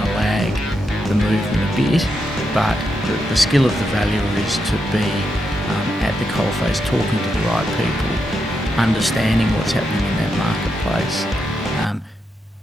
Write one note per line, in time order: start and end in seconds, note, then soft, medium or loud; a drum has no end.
0.05 0.21 G1 loud
0.05 0.21 G2 loud
0.05 kick loud
0.05 open hi-hat medium
0.21 0.37 G#1 loud
0.21 0.38 G#2 loud
0.21 kick loud
0.39 0.55 G1 medium
0.39 0.52 G2 medium
0.39 snare loud
0.39 open hi-hat medium
0.55 0.70 C#2 loud
0.55 0.71 C#3 loud
0.55 kick loud
0.72 0.87 G1 medium
0.72 0.85 G2 medium
0.72 kick medium
0.72 open hi-hat medium
0.88 1.04 G#1 medium
0.88 1.04 G#2 loud
0.88 kick loud
1.04 1.20 G1 medium
1.04 1.18 G2 medium
1.04 snare loud
1.04 open hi-hat medium
1.20 1.52 G#1 loud
1.20 1.53 G#2 loud
1.20 kick loud
1.38 open hi-hat medium
1.54 2.00 G1 loud
1.54 2.03 G2 loud
1.54 kick loud
1.72 snare medium
1.87 floor tom medium
2.03 2.14 D1 loud
2.03 2.36 D2 medium
2.03 2.36 A2 loud
2.03 2.37 D3 loud
2.03 kick loud
2.03 crash loud
2.20 2.31 D1 medium
2.20 open hi-hat medium
2.36 2.47 D1 loud
2.36 2.52 D2 medium
2.36 2.52 A2 loud
2.36 2.51 D3 medium
2.36 snare loud
2.36 open hi-hat medium
2.53 2.64 D1 loud
2.53 2.68 D2 medium
2.53 2.68 A2 medium
2.53 2.69 D3 loud
2.53 open hi-hat medium
2.69 2.80 D1 loud
2.69 3.00 D2 loud
2.69 3.01 A2 loud
2.69 3.01 D3 loud
2.69 kick medium
2.69 open hi-hat medium
2.86 2.97 D1 medium
2.86 kick medium
2.86 open hi-hat medium
3.02 3.14 D1 loud
3.02 3.19 D2 medium
3.02 3.19 A2 medium
3.02 3.18 D3 loud
3.02 snare loud
3.02 open hi-hat medium
3.20 3.35 D2 medium
3.20 3.31 D2 loud
3.20 3.36 A2 loud
3.20 3.35 D3 loud
3.20 open hi-hat medium
3.36 3.47 D#1 loud
3.36 3.68 D#2 loud
3.36 3.68 A#2 loud
3.36 3.69 D#3 loud
3.36 kick loud
3.36 open hi-hat medium
3.53 3.64 D#1 medium
3.53 open hi-hat medium
3.69 3.81 D#1 medium
3.69 3.86 D#2 medium
3.69 3.86 A#2 loud
3.69 3.85 D#3 loud
3.69 snare loud
3.69 open hi-hat medium
3.86 3.98 D#1 loud
3.86 4.02 D#2 medium
3.86 4.03 A#2 medium
3.86 4.03 D#3 loud
3.86 open hi-hat medium
4.03 4.14 D#1 loud
4.03 4.34 D#2 loud
4.03 4.35 A#2 loud
4.03 4.35 D#3 loud
4.03 kick loud
4.03 open hi-hat medium
4.19 4.30 D#1 medium
4.19 kick medium
4.19 open hi-hat medium
4.30 snare soft
4.35 4.47 D#1 loud
4.35 4.52 D#2 medium
4.35 4.51 A#2 medium
4.35 4.51 D#3 medium
4.35 snare loud
4.35 open hi-hat medium
4.52 4.63 A1 loud
4.52 4.68 D#2 medium
4.52 4.68 A#2 loud
4.52 4.68 D#3 loud
4.52 open hi-hat medium
4.62 snare soft
4.68 4.80 G1 loud
4.68 5.02 G2 loud
4.68 5.01 D3 loud
4.68 5.03 G3 loud
4.68 kick loud
4.68 open hi-hat medium
4.86 4.96 G1 loud
4.86 open hi-hat medium
5.02 5.14 G1 loud
5.02 5.19 G2 medium
5.02 5.17 D3 medium
5.02 5.18 G3 medium
5.02 snare loud
5.02 open hi-hat medium
5.18 5.29 G1 medium
5.18 5.34 G2 medium
5.18 5.34 D3 medium
5.18 5.35 G3 loud
5.18 open hi-hat medium
5.35 5.46 G1 loud
5.35 5.67 G2 loud
5.35 5.67 D3 loud
5.35 5.67 G3 loud
5.35 kick loud
5.35 open hi-hat medium
5.52 5.63 G1 medium
5.52 kick medium
5.52 open hi-hat medium
5.62 snare soft
5.67 5.78 G1 loud
5.67 5.83 G2 medium
5.67 5.83 D3 medium
5.67 5.83 G3 medium
5.67 snare loud
5.67 open hi-hat medium
5.84 6.00 G2 medium
5.84 5.96 G2 loud
5.84 6.01 D3 medium
5.84 6.01 G3 loud
5.84 open hi-hat medium
6.01 6.12 G1 loud
6.01 6.32 G2 medium
6.01 6.32 D3 loud
6.01 6.33 G3 loud
6.01 kick loud
6.01 open hi-hat medium
6.17 6.28 G1 medium
6.17 open hi-hat medium
6.33 6.45 G1 loud
6.33 6.50 G2 medium
6.33 6.50 D3 medium
6.33 6.50 G3 medium
6.33 snare loud
6.33 open hi-hat medium
6.51 6.62 G1 loud
6.51 6.66 G2 medium
6.51 6.67 D3 medium
6.51 6.67 G3 loud
6.51 open hi-hat medium
6.67 6.78 G1 loud
6.67 6.99 G2 medium
6.67 6.99 D3 loud
6.67 7.00 G3 loud
6.67 kick loud
6.67 open hi-hat loud
6.84 6.95 G1 medium
6.84 kick medium
6.84 open hi-hat medium
6.92 snare soft
7.00 7.11 G1 loud
7.00 7.17 G2 medium
7.00 7.16 D3 medium
7.00 7.16 G3 loud
7.00 snare loud
7.00 open hi-hat medium
7.16 7.27 G2 medium
7.16 7.33 G2 medium
7.16 7.33 D3 medium
7.16 7.33 G3 loud
7.16 open hi-hat medium
7.27 snare soft
7.33 7.45 D1 loud
7.33 7.66 D2 loud
7.33 7.66 A2 loud
7.33 7.67 D3 loud
7.33 kick loud
7.33 crash loud
7.50 7.61 D1 medium
7.50 open hi-hat medium
7.67 7.78 D1 medium
7.67 7.84 D2 medium
7.67 7.83 A2 medium
7.67 7.83 D3 loud
7.67 snare loud
7.67 open hi-hat medium
7.84 7.96 D1 loud
7.84 7.99 D2 medium
7.84 7.99 A2 medium
7.84 8.00 D3 loud
7.84 open hi-hat medium
8.00 8.11 D1 medium
8.00 8.31 D2 medium
8.00 8.31 A2 medium
8.00 8.32 D3 loud
8.00 kick medium
8.00 open hi-hat medium
8.17 8.28 D1 medium
8.17 kick medium
8.17 open hi-hat medium
8.26 snare soft
8.32 8.44 D1 loud
8.32 8.49 D2 medium
8.32 8.48 A2 medium
8.32 8.48 D3 loud
8.32 snare loud
8.32 open hi-hat medium
8.49 8.61 F1 medium
8.49 8.65 D2 medium
8.49 8.65 A2 medium
8.49 8.65 D3 loud
8.49 open hi-hat medium
8.66 8.77 D#1 loud
8.66 8.98 D#2 loud
8.66 8.99 A#2 loud
8.66 8.99 D#3 loud
8.66 kick loud
8.66 open hi-hat medium
8.83 8.94 D#1 medium
8.83 open hi-hat medium
8.99 9.11 D#1 medium
8.99 9.16 D#2 medium
8.99 9.16 A#2 medium
8.99 9.15 D#3 loud
8.99 snare loud
8.99 open hi-hat medium
9.16 9.27 D#1 loud
9.16 9.32 D#2 medium
9.16 9.32 A#2 medium
9.16 9.32 D#3 medium
9.16 open hi-hat medium
9.32 9.43 D#1 loud
9.32 9.65 D#2 loud
9.32 9.65 A#2 loud
9.32 9.66 D#3 loud
9.32 kick loud
9.32 open hi-hat medium
9.49 9.60 D#1 medium
9.49 kick medium
9.49 open hi-hat medium
9.59 snare soft
9.67 9.77 D#1 loud
9.67 9.84 D#2 medium
9.67 9.83 A#2 medium
9.67 9.83 D#3 loud
9.67 snare loud
9.67 open hi-hat medium
9.83 9.94 D#2 loud
9.83 9.99 D#2 medium
9.83 9.99 A#2 loud
9.83 9.99 D#3 loud
9.83 open hi-hat medium
9.93 snare soft
9.99 10.10 G1 loud
9.99 10.32 G2 loud
9.99 10.33 D3 loud
9.99 10.33 G3 loud
9.99 kick loud
9.99 open hi-hat medium
10.16 10.27 G1 medium
10.16 open hi-hat medium
10.33 10.44 G1 medium
10.33 10.51 G2 medium
10.33 10.50 D3 medium
10.33 10.49 G3 medium
10.33 snare loud
10.33 open hi-hat medium
10.50 10.60 G1 loud
10.50 10.65 G2 medium
10.50 10.65 D3 medium
10.50 10.66 G3 loud
10.50 open hi-hat medium
10.65 10.76 G1 loud
10.65 10.98 G2 loud
10.65 10.98 D3 loud
10.65 10.98 G3 loud
10.65 kick medium
10.65 open hi-hat medium
10.82 10.93 G1 medium
10.82 kick medium
10.82 open hi-hat medium
10.92 snare soft
10.98 11.09 G1 loud
10.98 11.15 G2 loud
10.98 11.15 D3 medium
10.98 11.14 G3 medium
10.98 snare loud
10.98 open hi-hat medium
11.14 11.25 G2 medium
11.14 11.31 G2 medium
11.14 11.31 D3 medium
11.14 11.31 G3 loud
11.14 open hi-hat medium
11.31 11.43 D1 loud
11.31 11.64 D2 loud
11.31 11.64 A2 loud
11.31 11.65 D3 loud
11.31 kick loud
11.31 open hi-hat medium
11.47 11.58 D1 medium
11.47 open hi-hat medium
11.65 11.76 D1 loud
11.65 11.82 D2 loud
11.65 11.81 A2 medium
11.65 11.81 D3 loud
11.65 snare loud
11.65 open hi-hat loud
11.81 open hi-hat medium